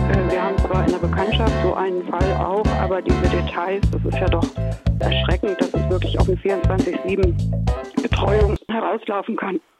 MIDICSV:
0, 0, Header, 1, 8, 480
1, 0, Start_track
1, 0, Tempo, 591133
1, 1194, Time_signature, 4, 2, 24, 8
1, 6952, End_track
2, 0, Start_track
2, 0, Title_t, "Clean electric guitar"
2, 0, Program_c, 0, 27
2, 226, Note_on_c, 0, 66, 80
2, 231, Note_on_c, 0, 72, 85
2, 238, Note_on_c, 0, 76, 100
2, 388, Note_off_c, 0, 66, 0
2, 390, Note_off_c, 0, 72, 0
2, 394, Note_off_c, 0, 76, 0
2, 589, Note_on_c, 0, 76, 59
2, 596, Note_on_c, 0, 72, 58
2, 602, Note_on_c, 0, 66, 49
2, 715, Note_off_c, 0, 76, 0
2, 718, Note_off_c, 0, 72, 0
2, 722, Note_off_c, 0, 66, 0
2, 949, Note_on_c, 0, 66, 84
2, 954, Note_on_c, 0, 72, 97
2, 960, Note_on_c, 0, 76, 90
2, 1064, Note_off_c, 0, 76, 0
2, 1072, Note_off_c, 0, 72, 0
2, 1109, Note_off_c, 0, 66, 0
2, 1193, Note_on_c, 0, 66, 106
2, 1198, Note_on_c, 0, 72, 110
2, 1205, Note_on_c, 0, 76, 113
2, 1356, Note_off_c, 0, 66, 0
2, 1360, Note_off_c, 0, 72, 0
2, 1364, Note_off_c, 0, 76, 0
2, 1791, Note_on_c, 0, 76, 79
2, 1797, Note_on_c, 0, 72, 82
2, 1804, Note_on_c, 0, 66, 92
2, 1955, Note_off_c, 0, 76, 0
2, 1959, Note_off_c, 0, 72, 0
2, 1963, Note_off_c, 0, 66, 0
2, 2152, Note_on_c, 0, 66, 107
2, 2159, Note_on_c, 0, 72, 112
2, 2167, Note_on_c, 0, 76, 110
2, 2316, Note_off_c, 0, 66, 0
2, 2320, Note_off_c, 0, 72, 0
2, 2324, Note_off_c, 0, 76, 0
2, 2512, Note_on_c, 0, 76, 90
2, 2519, Note_on_c, 0, 72, 90
2, 2525, Note_on_c, 0, 66, 95
2, 2615, Note_off_c, 0, 76, 0
2, 2619, Note_off_c, 0, 72, 0
2, 2622, Note_off_c, 0, 66, 0
2, 2631, Note_on_c, 0, 76, 93
2, 2637, Note_on_c, 0, 72, 90
2, 2641, Note_on_c, 0, 66, 92
2, 2795, Note_off_c, 0, 76, 0
2, 2799, Note_off_c, 0, 72, 0
2, 2801, Note_off_c, 0, 66, 0
2, 3348, Note_on_c, 0, 67, 80
2, 3356, Note_on_c, 0, 72, 86
2, 3362, Note_on_c, 0, 76, 81
2, 3509, Note_off_c, 0, 67, 0
2, 3513, Note_off_c, 0, 72, 0
2, 3515, Note_off_c, 0, 76, 0
2, 3704, Note_on_c, 0, 76, 55
2, 3713, Note_on_c, 0, 72, 71
2, 3718, Note_on_c, 0, 67, 54
2, 3816, Note_off_c, 0, 67, 0
2, 3820, Note_off_c, 0, 72, 0
2, 3824, Note_off_c, 0, 76, 0
2, 4064, Note_on_c, 0, 67, 87
2, 4069, Note_on_c, 0, 72, 88
2, 4077, Note_on_c, 0, 76, 95
2, 4227, Note_off_c, 0, 67, 0
2, 4229, Note_off_c, 0, 72, 0
2, 4233, Note_off_c, 0, 76, 0
2, 4423, Note_on_c, 0, 76, 64
2, 4429, Note_on_c, 0, 72, 50
2, 4437, Note_on_c, 0, 67, 50
2, 4535, Note_off_c, 0, 67, 0
2, 4538, Note_off_c, 0, 72, 0
2, 4543, Note_off_c, 0, 76, 0
2, 4668, Note_on_c, 0, 76, 83
2, 4677, Note_on_c, 0, 72, 63
2, 4679, Note_on_c, 0, 67, 55
2, 4776, Note_off_c, 0, 67, 0
2, 4782, Note_off_c, 0, 72, 0
2, 4786, Note_off_c, 0, 76, 0
2, 5268, Note_on_c, 0, 67, 74
2, 5274, Note_on_c, 0, 72, 84
2, 5282, Note_on_c, 0, 76, 90
2, 5429, Note_off_c, 0, 67, 0
2, 5432, Note_off_c, 0, 72, 0
2, 5436, Note_off_c, 0, 76, 0
2, 5628, Note_on_c, 0, 76, 74
2, 5636, Note_on_c, 0, 72, 77
2, 5642, Note_on_c, 0, 67, 57
2, 5741, Note_off_c, 0, 67, 0
2, 5747, Note_off_c, 0, 72, 0
2, 5751, Note_off_c, 0, 76, 0
2, 6229, Note_on_c, 0, 67, 90
2, 6236, Note_on_c, 0, 72, 88
2, 6241, Note_on_c, 0, 76, 88
2, 6340, Note_off_c, 0, 76, 0
2, 6351, Note_off_c, 0, 72, 0
2, 6395, Note_off_c, 0, 67, 0
2, 6711, Note_on_c, 0, 67, 85
2, 6718, Note_on_c, 0, 72, 99
2, 6723, Note_on_c, 0, 76, 86
2, 6824, Note_off_c, 0, 76, 0
2, 6833, Note_off_c, 0, 72, 0
2, 6872, Note_off_c, 0, 67, 0
2, 6952, End_track
3, 0, Start_track
3, 0, Title_t, "Horn section"
3, 0, Program_c, 1, 61
3, 0, Note_on_c, 1, 57, 95
3, 0, Note_on_c, 1, 66, 82
3, 0, Note_on_c, 1, 72, 106
3, 1161, Note_off_c, 1, 57, 0
3, 1161, Note_off_c, 1, 66, 0
3, 1163, Note_off_c, 1, 72, 0
3, 1196, Note_on_c, 1, 66, 105
3, 1200, Note_on_c, 1, 72, 101
3, 1201, Note_on_c, 1, 57, 107
3, 1318, Note_off_c, 1, 66, 0
3, 1320, Note_off_c, 1, 72, 0
3, 1321, Note_off_c, 1, 57, 0
3, 1787, Note_on_c, 1, 66, 93
3, 1789, Note_on_c, 1, 57, 86
3, 1789, Note_on_c, 1, 72, 106
3, 1912, Note_off_c, 1, 66, 0
3, 1913, Note_off_c, 1, 57, 0
3, 1913, Note_off_c, 1, 72, 0
3, 2147, Note_on_c, 1, 66, 101
3, 2149, Note_on_c, 1, 72, 101
3, 2150, Note_on_c, 1, 57, 90
3, 2272, Note_off_c, 1, 66, 0
3, 2273, Note_off_c, 1, 72, 0
3, 2274, Note_off_c, 1, 57, 0
3, 2510, Note_on_c, 1, 66, 107
3, 2510, Note_on_c, 1, 72, 105
3, 2511, Note_on_c, 1, 57, 111
3, 2588, Note_off_c, 1, 57, 0
3, 2588, Note_off_c, 1, 66, 0
3, 2588, Note_off_c, 1, 72, 0
3, 2626, Note_on_c, 1, 57, 98
3, 2626, Note_on_c, 1, 66, 105
3, 2630, Note_on_c, 1, 72, 108
3, 2751, Note_off_c, 1, 57, 0
3, 2751, Note_off_c, 1, 66, 0
3, 2754, Note_off_c, 1, 72, 0
3, 6952, End_track
4, 0, Start_track
4, 0, Title_t, "String section"
4, 0, Program_c, 2, 48
4, 0, Note_on_c, 2, 54, 81
4, 0, Note_on_c, 2, 57, 72
4, 0, Note_on_c, 2, 60, 63
4, 0, Note_on_c, 2, 64, 87
4, 3080, Note_off_c, 2, 54, 0
4, 3080, Note_off_c, 2, 64, 0
4, 3081, Note_off_c, 2, 57, 0
4, 3081, Note_off_c, 2, 60, 0
4, 6952, End_track
5, 0, Start_track
5, 0, Title_t, "Fingered electric bass"
5, 0, Program_c, 3, 33
5, 0, Note_on_c, 3, 36, 90
5, 209, Note_off_c, 3, 36, 0
5, 596, Note_on_c, 3, 38, 92
5, 702, Note_off_c, 3, 38, 0
5, 834, Note_on_c, 3, 40, 88
5, 941, Note_off_c, 3, 40, 0
5, 1074, Note_on_c, 3, 37, 93
5, 1181, Note_off_c, 3, 37, 0
5, 1191, Note_on_c, 3, 38, 94
5, 1355, Note_off_c, 3, 38, 0
5, 1792, Note_on_c, 3, 38, 88
5, 1956, Note_off_c, 3, 38, 0
5, 2152, Note_on_c, 3, 38, 106
5, 2316, Note_off_c, 3, 38, 0
5, 2513, Note_on_c, 3, 38, 101
5, 2615, Note_off_c, 3, 38, 0
5, 2632, Note_on_c, 3, 38, 104
5, 2796, Note_off_c, 3, 38, 0
5, 3110, Note_on_c, 3, 33, 89
5, 3433, Note_off_c, 3, 33, 0
5, 3471, Note_on_c, 3, 31, 84
5, 3579, Note_off_c, 3, 31, 0
5, 3714, Note_on_c, 3, 33, 82
5, 3821, Note_off_c, 3, 33, 0
5, 3951, Note_on_c, 3, 33, 88
5, 4059, Note_off_c, 3, 33, 0
5, 4075, Note_on_c, 3, 36, 82
5, 4289, Note_off_c, 3, 36, 0
5, 4676, Note_on_c, 3, 38, 81
5, 4782, Note_off_c, 3, 38, 0
5, 4794, Note_on_c, 3, 31, 84
5, 4916, Note_off_c, 3, 31, 0
5, 4916, Note_on_c, 3, 32, 78
5, 5023, Note_off_c, 3, 32, 0
5, 5034, Note_on_c, 3, 33, 101
5, 5141, Note_off_c, 3, 33, 0
5, 5393, Note_on_c, 3, 33, 87
5, 5501, Note_off_c, 3, 33, 0
5, 5872, Note_on_c, 3, 31, 94
5, 5981, Note_off_c, 3, 31, 0
5, 5998, Note_on_c, 3, 33, 81
5, 6211, Note_off_c, 3, 33, 0
5, 6591, Note_on_c, 3, 31, 87
5, 6700, Note_off_c, 3, 31, 0
5, 6717, Note_on_c, 3, 36, 80
5, 6824, Note_off_c, 3, 36, 0
5, 6829, Note_on_c, 3, 37, 85
5, 6939, Note_off_c, 3, 37, 0
5, 6952, End_track
6, 0, Start_track
6, 0, Title_t, "Muted clean electric guitar strokes"
6, 110, Note_on_c, 9, 29, 42
6, 191, Note_off_c, 9, 29, 0
6, 469, Note_on_c, 9, 29, 49
6, 550, Note_off_c, 9, 29, 0
6, 834, Note_on_c, 9, 29, 40
6, 915, Note_off_c, 9, 29, 0
6, 1074, Note_on_c, 9, 29, 44
6, 1155, Note_off_c, 9, 29, 0
6, 3589, Note_on_c, 9, 29, 40
6, 3671, Note_off_c, 9, 29, 0
6, 3826, Note_on_c, 9, 29, 45
6, 3907, Note_off_c, 9, 29, 0
6, 3945, Note_on_c, 9, 29, 45
6, 4026, Note_off_c, 9, 29, 0
6, 4307, Note_on_c, 9, 29, 38
6, 4389, Note_off_c, 9, 29, 0
6, 4544, Note_on_c, 9, 29, 40
6, 4625, Note_off_c, 9, 29, 0
6, 4786, Note_on_c, 9, 29, 40
6, 4867, Note_off_c, 9, 29, 0
6, 4906, Note_on_c, 9, 29, 48
6, 4987, Note_off_c, 9, 29, 0
6, 5509, Note_on_c, 9, 29, 49
6, 5590, Note_off_c, 9, 29, 0
6, 5751, Note_on_c, 9, 29, 39
6, 5832, Note_off_c, 9, 29, 0
6, 5872, Note_on_c, 9, 29, 50
6, 5954, Note_off_c, 9, 29, 0
6, 6112, Note_on_c, 9, 29, 47
6, 6193, Note_off_c, 9, 29, 0
6, 6350, Note_on_c, 9, 29, 55
6, 6431, Note_off_c, 9, 29, 0
6, 6593, Note_on_c, 9, 29, 43
6, 6674, Note_off_c, 9, 29, 0
6, 6834, Note_on_c, 9, 29, 45
6, 6915, Note_off_c, 9, 29, 0
6, 6952, End_track
7, 0, Start_track
7, 0, Title_t, "Muted fingered electric bass strokes"
7, 473, Note_on_c, 9, 29, 49
7, 554, Note_off_c, 9, 29, 0
7, 3595, Note_on_c, 9, 29, 41
7, 3676, Note_off_c, 9, 29, 0
7, 5753, Note_on_c, 9, 29, 43
7, 5834, Note_off_c, 9, 29, 0
7, 6952, End_track
8, 0, Start_track
8, 0, Title_t, "Drums"
8, 112, Note_on_c, 9, 36, 107
8, 194, Note_off_c, 9, 36, 0
8, 241, Note_on_c, 9, 42, 80
8, 322, Note_off_c, 9, 42, 0
8, 473, Note_on_c, 9, 36, 99
8, 473, Note_on_c, 9, 42, 83
8, 554, Note_off_c, 9, 36, 0
8, 554, Note_off_c, 9, 42, 0
8, 594, Note_on_c, 9, 38, 33
8, 676, Note_off_c, 9, 38, 0
8, 713, Note_on_c, 9, 42, 91
8, 715, Note_on_c, 9, 38, 105
8, 794, Note_off_c, 9, 42, 0
8, 796, Note_off_c, 9, 38, 0
8, 835, Note_on_c, 9, 38, 39
8, 916, Note_off_c, 9, 38, 0
8, 957, Note_on_c, 9, 46, 81
8, 1038, Note_off_c, 9, 46, 0
8, 1192, Note_on_c, 9, 49, 82
8, 1193, Note_on_c, 9, 36, 102
8, 1194, Note_on_c, 9, 38, 106
8, 1273, Note_off_c, 9, 49, 0
8, 1274, Note_off_c, 9, 36, 0
8, 1275, Note_off_c, 9, 38, 0
8, 1792, Note_on_c, 9, 36, 120
8, 1793, Note_on_c, 9, 38, 114
8, 1874, Note_off_c, 9, 36, 0
8, 1875, Note_off_c, 9, 38, 0
8, 2152, Note_on_c, 9, 36, 102
8, 2156, Note_on_c, 9, 38, 99
8, 2234, Note_off_c, 9, 36, 0
8, 2237, Note_off_c, 9, 38, 0
8, 2512, Note_on_c, 9, 36, 97
8, 2516, Note_on_c, 9, 38, 109
8, 2593, Note_off_c, 9, 36, 0
8, 2598, Note_off_c, 9, 38, 0
8, 2632, Note_on_c, 9, 36, 99
8, 2633, Note_on_c, 9, 49, 75
8, 2635, Note_on_c, 9, 38, 96
8, 2713, Note_off_c, 9, 36, 0
8, 2714, Note_off_c, 9, 49, 0
8, 2717, Note_off_c, 9, 38, 0
8, 3109, Note_on_c, 9, 42, 91
8, 3111, Note_on_c, 9, 36, 101
8, 3190, Note_off_c, 9, 42, 0
8, 3192, Note_off_c, 9, 36, 0
8, 3345, Note_on_c, 9, 42, 61
8, 3427, Note_off_c, 9, 42, 0
8, 3471, Note_on_c, 9, 36, 77
8, 3552, Note_off_c, 9, 36, 0
8, 3588, Note_on_c, 9, 42, 83
8, 3597, Note_on_c, 9, 38, 109
8, 3670, Note_off_c, 9, 42, 0
8, 3678, Note_off_c, 9, 38, 0
8, 3829, Note_on_c, 9, 42, 69
8, 3910, Note_off_c, 9, 42, 0
8, 3950, Note_on_c, 9, 36, 95
8, 4032, Note_off_c, 9, 36, 0
8, 4083, Note_on_c, 9, 42, 77
8, 4164, Note_off_c, 9, 42, 0
8, 4312, Note_on_c, 9, 36, 86
8, 4314, Note_on_c, 9, 42, 72
8, 4393, Note_off_c, 9, 36, 0
8, 4395, Note_off_c, 9, 42, 0
8, 4437, Note_on_c, 9, 38, 31
8, 4518, Note_off_c, 9, 38, 0
8, 4556, Note_on_c, 9, 42, 80
8, 4558, Note_on_c, 9, 38, 100
8, 4637, Note_off_c, 9, 42, 0
8, 4639, Note_off_c, 9, 38, 0
8, 4678, Note_on_c, 9, 38, 37
8, 4759, Note_off_c, 9, 38, 0
8, 4798, Note_on_c, 9, 46, 71
8, 4879, Note_off_c, 9, 46, 0
8, 5033, Note_on_c, 9, 36, 110
8, 5033, Note_on_c, 9, 42, 92
8, 5114, Note_off_c, 9, 36, 0
8, 5114, Note_off_c, 9, 42, 0
8, 5271, Note_on_c, 9, 42, 57
8, 5352, Note_off_c, 9, 42, 0
8, 5392, Note_on_c, 9, 36, 86
8, 5473, Note_off_c, 9, 36, 0
8, 5508, Note_on_c, 9, 42, 80
8, 5516, Note_on_c, 9, 38, 110
8, 5589, Note_off_c, 9, 42, 0
8, 5598, Note_off_c, 9, 38, 0
8, 5752, Note_on_c, 9, 42, 61
8, 5833, Note_off_c, 9, 42, 0
8, 5872, Note_on_c, 9, 36, 101
8, 5953, Note_off_c, 9, 36, 0
8, 6001, Note_on_c, 9, 42, 81
8, 6083, Note_off_c, 9, 42, 0
8, 6233, Note_on_c, 9, 36, 92
8, 6234, Note_on_c, 9, 42, 75
8, 6314, Note_off_c, 9, 36, 0
8, 6315, Note_off_c, 9, 42, 0
8, 6358, Note_on_c, 9, 38, 36
8, 6439, Note_off_c, 9, 38, 0
8, 6473, Note_on_c, 9, 42, 73
8, 6475, Note_on_c, 9, 38, 103
8, 6555, Note_off_c, 9, 42, 0
8, 6556, Note_off_c, 9, 38, 0
8, 6591, Note_on_c, 9, 36, 89
8, 6594, Note_on_c, 9, 38, 39
8, 6673, Note_off_c, 9, 36, 0
8, 6675, Note_off_c, 9, 38, 0
8, 6716, Note_on_c, 9, 46, 79
8, 6798, Note_off_c, 9, 46, 0
8, 6829, Note_on_c, 9, 36, 89
8, 6910, Note_off_c, 9, 36, 0
8, 6952, End_track
0, 0, End_of_file